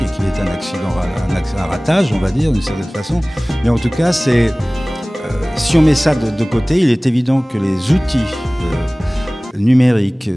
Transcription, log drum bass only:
Already playing: A#1
0.19 F1
0.89 G1
1.17 G#1
1.29 A#1
2.12 G1
2.39 G1
3.09 A#1
3.37 A#1
3.49 C2
4.32 A#1
4.59 F1
5.30 G1
5.57 G#1
5.70 A#1
6.52 G1
7.90 C2
8.72 A#1
9.00 F1

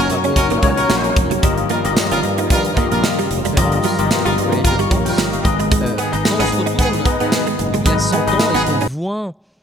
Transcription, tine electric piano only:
Already playing: C#4 F#4 A#4 C#5
0.62 C#4 F#4 A#4 C#5
1.43 G2 F4 G4 A#4 D#5
1.84 F4 G4 A#4 D#5
2.76 F4 G4 A#4 D#5
3.57 G2 F4 G4 A#4 D#5
3.98 F4 G4 A#4 D#5
4.79 F5 C#6
4.91 C#5 A#5
5.05 A#4 G5
5.18 G4 D#5
5.32 F5
5.43 G#2 D#4 G#4 B4 D#5
6.12 D#4 G#4 B4 D#5
7.05 D#4 G#4 B4 D#5
7.59 G#2
7.85 D#4 G#4 B4 D#5
8.27 D#4 G#4 B4 D#5

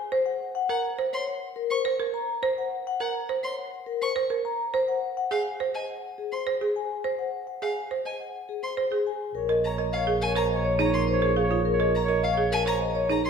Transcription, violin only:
0.69 F#5
1.13 C6
1.70 C#6
3.00 F#5
3.43 C6
4.02 C#6
5.31 F5
5.74 G#5
6.32 C6
7.62 F5
8.05 G#5
8.63 C6
9.64 A#5
9.93 F5
10.21 G#5
10.36 A#5
10.79 A#5
10.94 C6
11.95 A#5
12.24 F5
12.52 G#5
12.67 A#5
13.10 A#5
13.25 C6

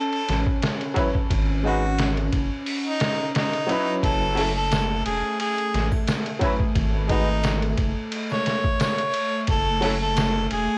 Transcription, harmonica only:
Already playing: A4
1.66 F#4
2.87 D#4
3.37 D#4
4.04 A4
4.57 A4
5.06 G#4
5.41 G#4
7.11 D#4
8.32 C#5
8.81 C#5
9.50 A4
10.03 A4
10.53 G#4

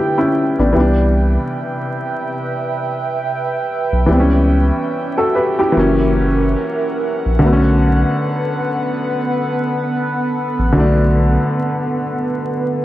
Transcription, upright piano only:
Already playing: F3 A3 B3 D4 E4 F4 G4 A4
0.18 C#4 E4
0.59 B3 D4
0.73 E3 G3
0.77 B3 D4
4.06 E3 G3
4.11 B3 C4
4.20 C#4
5.18 F#4 A4
5.35 G4 B4
5.59 E4 G4
5.72 E3 F#3
5.77 A#3 C#4
7.39 D3 F#3
7.44 A3 B3
7.53 C#4
10.72 D3 F#3
10.77 A3 D4

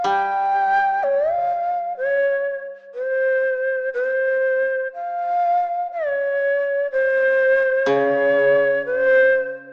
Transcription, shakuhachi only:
0.06 G5
1.03 C#5
1.34 F5
1.97 C#5
2.95 C5
3.94 C5
4.94 F5
5.92 C#5
6.92 C5
7.90 C#5
8.86 C5

